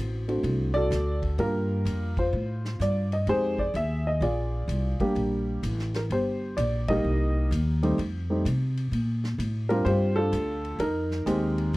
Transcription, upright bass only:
Already playing: A1
0.43 C2
0.91 D2
1.38 G2
1.85 F2
2.33 A2
2.80 G2
3.27 F2
3.74 D#2
4.21 A#1
4.68 C2
4.99 muted upright bass stroke
5.15 A#1
5.63 A1
6.10 G1
6.58 A#1
7.04 C2
7.51 D#2
7.98 F2
8.45 C3
8.92 A#2
9.38 A2
9.85 G2
10.32 D2
10.79 F2
11.26 D#2
11.73 A#1

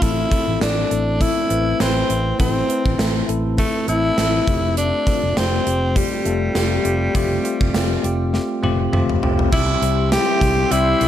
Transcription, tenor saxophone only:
0.02 E4
0.62 D4
1.22 E4
1.81 C4
2.40 C4
3.59 A3
3.89 E4
4.77 D4
5.37 C4
5.97 G3
9.53 E4
10.12 G4
10.72 E4

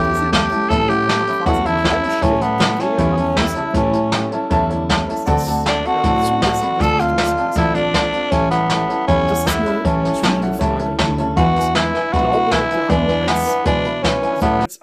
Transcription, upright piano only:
0.13 C#5 E5 A5
0.32 C#5 E5 A5
0.50 C#5 E5 A5
0.69 C#5 E5 A5
0.88 C#5 E5 F#5
1.06 C#5 E5 A5
1.28 C#5 E5 B5
1.45 C#5 E5 A5
1.64 C#5 E5 A5
1.83 C#5 E5 A5
2.02 C#5 E5 A5
2.21 C#5 E5 A5
2.41 C#5 E5 A5
2.59 C#5 E5 A5
2.79 C#5 E5 A5
2.97 C#5 E5 B5
3.17 C#5 E5 A5
3.35 C#5 E5 G5
3.54 C#5 E5 A5
3.73 C#5 E5 A5
3.92 C#5 E5 A5
4.12 C#5 E5 G5
4.31 C#5 E5 A5
4.50 C#5 E5 A5
4.70 C#5 E5 A5
4.90 C#5 E5 A5
5.08 C#5 E5 A5
5.26 D5 F#5 A5
5.47 D5 F#5 A5
5.67 F#5 A5
5.85 D5 F#5 A5
6.04 D5 F#5 A5
6.22 D5 A5
6.40 D5 F#5 A5
6.61 D5 F#5 B5
6.79 D5 F5 A5
7.00 A5
7.18 D5 F5 A5
7.37 D5 F5 A5
7.55 D5 F5 A5
7.74 D5 F5
7.93 D5 F5 A5
8.11 D5 F5 A5
8.30 C#5 E5 A5
8.50 C#5 E5 A5
8.70 C#5 E5 A5
8.89 C#5 E5 A5
9.08 C#5 E5 B5
9.27 E5 F#5
9.45 C#5 E5 F#5
9.66 C#5 E5 B5
9.84 C#5 E5 A5
10.03 C#5 E5 A5
10.23 C#5 E5 A5
10.41 C#5 E5 F#5
10.59 C#5 E5 A5
10.79 C#5 E5 A5
10.99 C#5 E5 A5
11.18 C#5 E5 A5
11.37 B4 E5 G#5
11.57 B4 E5 G#5
11.76 B4 E5 G#5
11.95 B4 E5 G#5
12.14 B4 E5 B5
12.32 B4 E5 B5
12.51 B4 E5 G#5
12.71 B4 E5 G#5
12.89 B4 E5 G#5
13.07 B4 E5 G#5
13.27 B4 E5 G#5
13.45 B4 E5 G#5
13.64 B4 E5 G#5
13.84 B4 E5 B5
14.03 B4 E5 B5
14.22 B4 E5 G#5
14.41 C#5 E5 A5
14.61 C#5 E5 A5

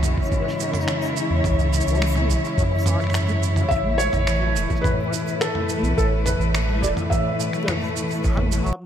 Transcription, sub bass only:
0.03 B1
1.30 E2
1.45 C#2
1.87 C#2
2.30 B1
2.57 F#2
3.71 A1
4.13 A1
4.55 E1
5.83 B1
5.98 A1
6.39 A1
6.83 E1
8.24 A1
8.66 A1

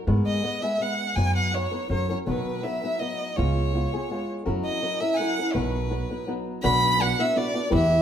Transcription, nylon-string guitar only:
0.07 G#2 D#3 G#3 B3 G#4 B4
0.43 G#3 B3 G#4 B4
0.62 G#3 B3 G#4 B4
0.80 G#3 B3 G#4 B4
1.17 F#3 B3 D#4 B4
1.53 F#3 B3 D#4 B4
1.72 B3 D#4 B4
1.89 F#3 C#4 F#4 A#4
2.10 C#4 F#4 A#4
2.26 B2 D#3 F#3 B3 D#4 B4
2.63 F#3 B3 D#4 B4
2.84 F#3 B3 D#4 B4
3.01 F#3 B3 D#4 B4
3.36 C#3 G#3 B3 F4 G#4
3.74 G#3 B3 F4 G#4
3.93 B3 F4 G#4
4.10 G#3 B3 F4 G#4
4.45 F#3 C#4 E4 A#4
4.82 F#3 C#4 E4 A#4
5.01 C#4 E4 A#4
5.19 F#3 C#4 E4 A#4
5.39 C#4 E4 A#4
5.54 B2 D#3 F#3 B3 D#4 B4
5.90 F#3 B3 D#4 B4
6.10 F#3 B3 D#4 B4
6.27 F#3 B3 D#4 B4
6.63 B2 F#3 B3 D4 F#4 B4
6.99 B3 D4 F#4 B4
7.19 B3 D4 F#4 B4
7.35 B3 D4 F#4 B4
7.54 B3 D4 F#4 B4
7.70 E3 B3 E4 G4 B4

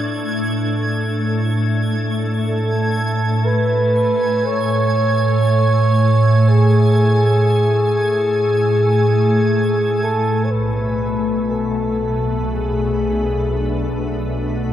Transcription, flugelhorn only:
2.46 A4
3.45 B4
4.46 C#5
6.49 G#4
10.02 A4
10.45 C#5
10.51 B4
11.51 A4
12.53 G#4
14.55 F#4

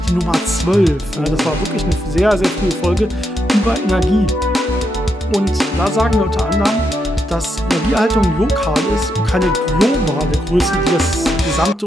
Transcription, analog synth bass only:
0.21 A1
0.47 A1
0.73 A2
1.00 E1
1.26 E1
1.52 E1
1.79 E1
2.05 E1
2.31 E1
2.58 E1
2.84 E2
3.10 B1
3.37 B1
3.63 B1
3.89 B1
4.16 B1
4.42 B1
4.68 B1
4.95 F#1
5.21 D2
5.47 D2
5.73 D2
6.00 D2
6.26 D2
6.52 D2
6.79 D2
7.05 D1
7.31 A1
7.58 A1
7.84 A1
8.10 A1
8.37 A1
8.63 A1
8.89 A1
9.16 A2
9.42 E1
9.68 E1
9.95 E1
10.21 E1
10.47 E1
10.73 E1
11.00 E2
11.26 E1
11.52 B1

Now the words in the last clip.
die Nummer 12. Oh. Ja, das oh. war wirklich eine sehr, sehr frühe Folge über Energie. Und da sagen wir unter anderem, dass Energieerhaltung lokal ist und keine globale Größe, die das gesamte